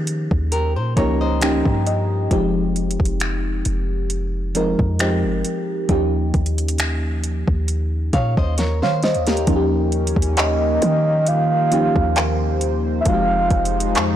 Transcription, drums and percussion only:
0.07 closed hi-hat
0.31 kick
0.52 closed hi-hat
0.97 kick, closed hi-hat
1.41 finger snap, closed hi-hat
1.66 kick
1.87 closed hi-hat
2.31 kick, closed hi-hat
2.76 closed hi-hat
2.91 closed hi-hat
3.00 kick
3.05 closed hi-hat
3.20 finger snap, closed hi-hat
3.65 closed hi-hat
4.10 closed hi-hat
4.55 closed hi-hat
4.79 kick
4.99 finger snap, closed hi-hat
5.45 closed hi-hat
5.89 kick, closed hi-hat
6.34 kick, closed hi-hat
6.46 closed hi-hat
6.58 closed hi-hat
6.68 closed hi-hat
6.78 finger snap, closed hi-hat
7.24 closed hi-hat
7.48 kick
7.68 closed hi-hat
8.13 kick, closed hi-hat
8.37 kick
8.58 snare, closed hi-hat
8.83 snare
9.03 snare, closed hi-hat
9.15 closed hi-hat
9.27 snare, closed hi-hat
9.37 closed hi-hat
9.47 kick, closed hi-hat
9.92 closed hi-hat
10.07 closed hi-hat
10.16 kick
10.22 closed hi-hat
10.37 clap, closed hi-hat
10.82 closed hi-hat
11.27 closed hi-hat
11.72 closed hi-hat
11.96 kick
12.16 clap, closed hi-hat
12.61 closed hi-hat
13.05 kick, closed hi-hat
13.51 kick, closed hi-hat
13.65 closed hi-hat
13.80 closed hi-hat
13.95 clap, closed hi-hat

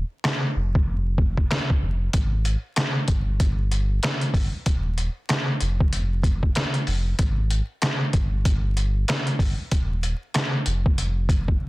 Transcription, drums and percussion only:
0.25 snare, clap
0.75 kick
1.18 kick
1.38 kick
1.51 snare, clap
1.70 kick
2.13 kick, closed hi-hat
2.45 closed hi-hat
2.76 snare, clap, closed hi-hat
3.08 kick, closed hi-hat
3.40 kick, closed hi-hat
3.71 closed hi-hat
4.03 snare, clap, closed hi-hat
4.21 closed hi-hat
4.34 kick, open hi-hat
4.66 kick, closed hi-hat
4.98 closed hi-hat
5.29 snare, clap, closed hi-hat
5.60 closed hi-hat
5.80 kick
5.93 closed hi-hat
6.23 kick, closed hi-hat
6.43 kick
6.55 snare, clap, closed hi-hat
6.74 closed hi-hat
6.87 open hi-hat
7.19 kick, closed hi-hat
7.50 closed hi-hat
7.82 snare, clap, closed hi-hat
8.13 kick, closed hi-hat
8.45 kick, closed hi-hat
8.77 closed hi-hat
9.08 snare, clap, closed hi-hat
9.27 closed hi-hat
9.39 kick, open hi-hat
9.71 kick, closed hi-hat
10.03 closed hi-hat
10.34 snare, clap, closed hi-hat
10.66 closed hi-hat
10.86 kick
10.98 closed hi-hat
11.29 kick, closed hi-hat
11.48 kick

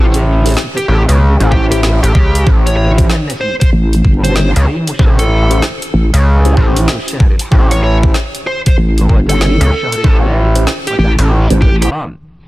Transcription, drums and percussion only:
0.14 closed hi-hat
0.46 closed hi-hat
0.49 closed hi-hat
0.50 closed hi-hat
0.52 closed hi-hat
0.54 closed hi-hat
0.55 snare, closed hi-hat
0.78 closed hi-hat
1.09 closed hi-hat
1.41 closed hi-hat
1.52 kick
1.72 closed hi-hat
1.83 snare
2.04 closed hi-hat
2.15 kick
2.35 closed hi-hat
2.47 kick
2.67 closed hi-hat
2.98 kick, closed hi-hat
3.10 cross-stick, snare
3.30 closed hi-hat
3.61 kick, closed hi-hat
3.93 closed hi-hat
4.05 kick
4.24 closed hi-hat
4.36 snare
4.56 closed hi-hat
4.87 closed hi-hat
4.99 kick
5.19 closed hi-hat
5.51 closed hi-hat
5.62 cross-stick, snare
5.82 closed hi-hat
6.14 closed hi-hat
6.45 closed hi-hat
6.57 kick
6.76 closed hi-hat
6.88 snare
7.08 closed hi-hat
7.20 kick
7.39 closed hi-hat
7.52 kick
7.71 closed hi-hat
8.03 kick
8.14 cross-stick, snare
8.35 closed hi-hat
8.66 kick, closed hi-hat
8.98 closed hi-hat
9.09 kick
9.29 closed hi-hat
9.41 snare
9.61 closed hi-hat
9.92 closed hi-hat
10.04 kick
10.56 closed hi-hat
10.67 cross-stick, snare
10.87 closed hi-hat
11.19 closed hi-hat
11.50 closed hi-hat
11.62 kick
11.82 cross-stick, closed hi-hat

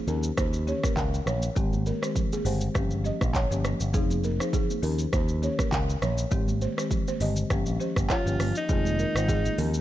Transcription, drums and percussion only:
0.08 shaker
0.23 shaker
0.37 kick, cross-stick, shaker
0.53 shaker
0.68 high conga, shaker
0.83 kick, cross-stick, high conga, shaker
0.97 kick, clap, shaker
1.14 shaker
1.27 cross-stick, high conga, low conga, shaker
1.42 shaker
1.56 kick, low conga, shaker
1.73 high conga, shaker
1.86 high conga, shaker
2.03 cross-stick, shaker
2.16 kick, low conga, shaker
2.33 high conga, shaker
2.45 open hi-hat, shaker
2.61 shaker
2.75 kick, cross-stick, shaker
2.91 shaker
3.05 high conga, shaker
3.21 kick, cross-stick, high conga, shaker
3.35 kick, clap, shaker
3.52 shaker
3.65 cross-stick, high conga, low conga, shaker
3.80 shaker
3.94 kick, low conga, shaker
4.10 high conga, shaker
4.24 high conga, shaker
4.40 cross-stick, shaker
4.53 kick, low conga, shaker
4.70 high conga, shaker
4.83 open hi-hat, shaker
4.99 shaker
5.13 kick, cross-stick, shaker
5.29 shaker
5.43 high conga, shaker
5.59 kick, cross-stick, high conga, shaker
5.72 kick, clap, shaker
5.90 shaker
6.02 cross-stick, high conga, low conga, shaker
6.18 shaker
6.31 kick, low conga, shaker
6.48 high conga, shaker
6.61 high conga, shaker
6.78 cross-stick, shaker
6.91 kick, low conga, shaker
7.08 high conga, shaker
7.21 open hi-hat, shaker
7.36 shaker
7.50 kick, cross-stick, shaker
7.66 shaker
7.80 high conga, shaker
7.96 kick, cross-stick, high conga, shaker
8.10 kick, cross-stick, clap, shaker
8.27 shaker
8.40 cross-stick, open hi-hat, high conga, low conga, shaker
8.55 shaker
8.69 kick, low conga, shaker
8.85 high conga, shaker
8.99 high conga, shaker
9.16 cross-stick, shaker
9.28 kick, low conga, shaker
9.46 high conga, shaker
9.58 open hi-hat, low conga, shaker
9.74 shaker

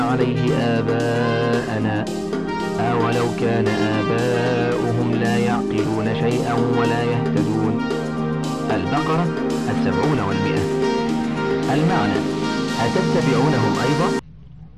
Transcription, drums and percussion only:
0.08 mid tom, shaker
0.21 cowbell, shaker
0.36 shaker
0.47 open hi-hat, mid tom
0.61 shaker
0.74 mid tom, shaker
0.89 cowbell, shaker
1.00 open hi-hat
1.15 shaker
1.28 shaker
1.42 shaker
1.53 open hi-hat, mid tom, cowbell
1.67 shaker
1.80 mid tom, shaker
1.95 shaker
2.07 open hi-hat
2.21 mid tom, shaker
2.33 cowbell, shaker
2.48 shaker
2.60 open hi-hat, mid tom
2.74 shaker
2.86 mid tom, shaker
3.00 cowbell, shaker
3.12 open hi-hat
3.29 shaker
3.40 shaker
3.55 shaker
3.66 open hi-hat, mid tom, cowbell
3.81 shaker
3.92 mid tom, shaker
4.07 shaker
4.18 open hi-hat
4.33 mid tom, shaker
4.46 cowbell, shaker
4.60 shaker
4.72 open hi-hat, mid tom
4.87 shaker
4.98 mid tom, shaker
5.13 cowbell, shaker
5.25 open hi-hat
5.40 shaker
5.52 shaker
5.67 shaker
5.78 open hi-hat, mid tom, cowbell
5.93 shaker
6.05 mid tom, shaker
6.20 shaker
6.31 open hi-hat, mid tom
6.46 shaker
6.58 mid tom, cowbell, shaker
6.72 shaker
6.84 open hi-hat, mid tom
6.99 shaker
7.11 mid tom, shaker
7.25 cowbell, shaker
7.37 open hi-hat, mid tom
7.53 shaker
7.64 mid tom, shaker
7.79 shaker
7.91 open hi-hat, mid tom, cowbell
8.05 shaker
8.17 mid tom, shaker
8.32 shaker
8.43 open hi-hat, mid tom
8.59 shaker
8.70 mid tom, cowbell, shaker
8.86 shaker
8.97 open hi-hat, mid tom
9.12 shaker
9.24 mid tom, shaker
9.37 cowbell, shaker
9.50 open hi-hat, mid tom
9.65 shaker
9.77 mid tom, shaker
9.92 shaker
10.03 open hi-hat, mid tom, cowbell
10.18 shaker
10.29 mid tom, shaker
10.44 mid tom, shaker
10.57 open hi-hat, mid tom
10.71 mid tom, shaker
10.82 mid tom, cowbell, shaker
10.97 mid tom, shaker
11.09 open hi-hat, mid tom
11.24 mid tom, shaker
11.36 mid tom, shaker
11.50 mid tom, cowbell, shaker
11.62 open hi-hat, mid tom
11.77 mid tom, shaker
11.89 mid tom, shaker
12.03 mid tom, shaker
12.15 open hi-hat, mid tom, cowbell
12.30 mid tom, shaker
12.43 mid tom, shaker
12.50 mid tom
12.56 mid tom, shaker
12.63 mid tom
12.68 open hi-hat, mid tom
12.76 mid tom
12.83 mid tom, shaker
12.90 mid tom
12.95 mid tom, cowbell, shaker
13.03 mid tom
13.10 mid tom, shaker
13.16 mid tom
13.21 open hi-hat, mid tom
13.29 mid tom
13.35 mid tom, shaker
13.43 mid tom
13.49 mid tom, shaker
13.56 mid tom
13.63 mid tom, cowbell, shaker
13.68 mid tom
13.75 open hi-hat, mid tom
13.82 mid tom
13.90 mid tom, shaker
13.96 mid tom
14.01 mid tom, shaker
14.09 mid tom
14.16 mid tom

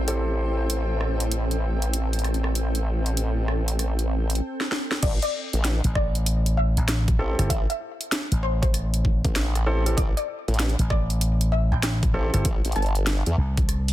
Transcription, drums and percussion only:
0.08 closed hi-hat
0.70 closed hi-hat
1.01 cross-stick
1.20 closed hi-hat
1.32 closed hi-hat
1.51 closed hi-hat
1.82 closed hi-hat
1.93 closed hi-hat
2.13 closed hi-hat
2.19 closed hi-hat
2.24 cross-stick, closed hi-hat
2.34 closed hi-hat
2.44 cross-stick
2.55 closed hi-hat
2.75 closed hi-hat
3.06 closed hi-hat
3.17 closed hi-hat
3.48 cross-stick
3.68 closed hi-hat
3.79 cross-stick, closed hi-hat
3.99 closed hi-hat
4.30 closed hi-hat
4.35 closed hi-hat
4.61 snare
4.72 snare
4.91 snare
5.03 kick, closed hi-hat, crash
5.22 closed hi-hat
5.53 closed hi-hat
5.64 snare, closed hi-hat
5.84 closed hi-hat
5.95 kick, cross-stick
6.15 closed hi-hat
6.26 closed hi-hat
6.46 closed hi-hat
6.77 closed hi-hat
6.88 snare, closed hi-hat
7.08 kick, closed hi-hat
7.19 cross-stick
7.39 cross-stick, closed hi-hat
7.50 kick, closed hi-hat
7.70 closed hi-hat
8.01 closed hi-hat
8.12 snare, closed hi-hat
8.32 closed hi-hat
8.63 kick, closed hi-hat
8.74 cross-stick, closed hi-hat
8.94 closed hi-hat
9.05 kick
9.25 kick, closed hi-hat
9.36 snare, closed hi-hat
9.55 cross-stick, closed hi-hat
9.86 closed hi-hat
9.98 kick, closed hi-hat
10.17 closed hi-hat
10.48 closed hi-hat
10.54 closed hi-hat
10.59 snare, closed hi-hat
10.69 closed hi-hat
10.79 closed hi-hat
10.90 kick, cross-stick
11.10 closed hi-hat
11.21 closed hi-hat
11.41 closed hi-hat
11.83 snare, closed hi-hat
12.03 kick, closed hi-hat
12.14 cross-stick
12.34 cross-stick, closed hi-hat
12.45 kick, closed hi-hat
12.65 closed hi-hat
12.72 closed hi-hat
12.76 closed hi-hat
12.82 closed hi-hat
12.86 closed hi-hat
12.95 closed hi-hat
13.07 snare, closed hi-hat
13.26 closed hi-hat
13.57 kick, closed hi-hat
13.69 cross-stick, closed hi-hat
13.88 closed hi-hat

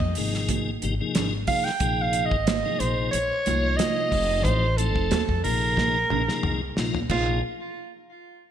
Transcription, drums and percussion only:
0.00 kick
0.15 open hi-hat
0.34 snare
0.49 kick, closed hi-hat, muted conga, high conga
0.82 closed hi-hat, muted conga
1.15 snare, closed hi-hat, low conga
1.47 kick, open hi-hat, high conga
1.66 snare
1.80 kick, closed hi-hat, muted conga
2.13 closed hi-hat
2.31 kick
2.47 snare, closed hi-hat, muted conga, high conga
2.80 closed hi-hat
3.13 closed hi-hat, muted conga
3.46 closed hi-hat, muted conga, high conga
3.79 snare, closed hi-hat, high conga
4.12 kick, open hi-hat
4.45 kick, closed hi-hat, muted conga
4.78 closed hi-hat
4.96 kick
5.11 snare, closed hi-hat, muted conga, high conga
5.29 kick
5.44 open hi-hat
5.77 kick, snare, muted conga, high conga
6.10 mid tom, muted conga, low conga
6.29 snare
6.43 mid tom
6.77 snare, high conga
6.95 floor tom
7.10 kick, crash, muted conga

